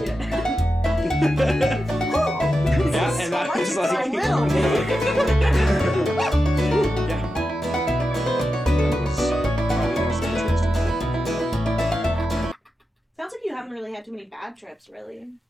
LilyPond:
<<
  \new Staff \with { instrumentName = "Resonator guitar played with a steel bar" } { \time 4/4 \key a \major \tempo 4 = 230 r4 e''8 fis''4. e''4 | fis''8 gis''8 r8 gis''8 fis''8 a'8 d''8 fis''8 | gis''8 fis''8 e''8 d''8 e''8 d''8 cis''8 c''8 | cis''8 d''8 cis''8 b'8 cis''8 e''8 r4 |
r4. gis'8 fis'8 a'8 b'8 gis'8 | a'8 gis'8 b'8 d''8 cis''8 fis'8 a'8 cis''8 | d''8 cis''8 b'8 bes'8 a'8 fis'8 r4 | gis''4. fis''8 e''8 d''8 cis''8 c''8 |
d''8 cis''8 b'8 a'8 b'8 cis''8 d''8 dis''8 | cis''8 d''8 fis''8 d''8 cis''8 e'8 a'8 b'8~ | b'2 r2 | r8 d''8 e''8 f''8 e''8 r4. | }
  \new Staff \with { instrumentName = "Five-string banjo" } { \time 4/4 \key a \major r4 <a cis' e'>8 r4. <a cis' e'>8 r8 | r4 <a d' fis'>8 r4. <a d' fis'>8 r8 | r4 <b e'>8 r4. <b e'>8 r8 | r1 |
d'8 a'8 e'8 a8 a'8 e'8 a'8 e'8 | a8 fis8 fis'8 a'8 fis'8 cis'8 a8 cis'8 | d'8 fis'8 fis8 d'8 fis'8 a8 d'8 fis'8 | e'8 e'8 e'8 b8 e'8 e'8 e'8 b8 |
d'8 fis'8 fis8 d'8 fis'8 b8 d'8 fis'8 | cis'8 e'8 e8 cis'8 e'8 a8 cis'8 e'8 | e'8 e'8 e'8 b8 e'8 e'8 e'8 e'8 | cis'8 e'8 a'8 a8 a'8 e'8 cis'8 a8 | }
  \new Staff \with { instrumentName = "Steel-string acoustic guitar" } { \time 4/4 \key a \major << { r4 <e a cis' e'>4 r4 <e a cis' e'>8 <cis' e'>8 | r4 <d a d' fis'>8 <d' fis'>8 r4 <d a d' fis'>8 <d' fis'>8 | r4 <e gis b e'>4 r4 <e gis b e'>8 <b e'>8 | r1 |
r4 <fis a e' fis'>8 <e' fis'>8 r4 <fis a e' fis'>4 | r4 <fis a cis' fis'>4 r2 | r4 <d a d' fis'>4 r2 | r4 <e gis b e'>8 <b e'>8 r4 <e gis b e'>4 |
r4 <fis b d' fis'>4 r4 <fis b d' fis'>4 | r4 <e a cis' e'>8 <cis' e'>8 r4 <e a cis' e'>4 | r4 <e gis b e'>8 <b e'>8 r4 <e gis b e'>8 <b e'>8 | r4 <e a cis' e'>8 <cis' e'>8 r4 <e a cis' e'>8 <cis' e'>8 | } \\ { a,2 e,2 | d2 a,2 | e,2 b,2 | r1 |
d2 a,2 | cis2 b,4 cis4 | d2 gis,4 fis,4 | e,2 b,2 |
b,2 fis,2 | a,2 e,2 | e,2 b,2 | a,2 e,2 | } >> }
  \new Staff \with { instrumentName = "Upright bass" } { \clef bass \time 4/4 \key a \major a,,2 e,,2 | d,2 a,,2 | e,4 d,4 cis,4 b,,4 | r1 |
d,2 a,,2 | cis,2 fis,2 | d,2 a,,2 | e,2 b,,2 |
b,,4 d,4 cis,4 b,,4 | a,,2 e,,2 | e,,2 b,,2 | a,,2 e,,2 | }
>>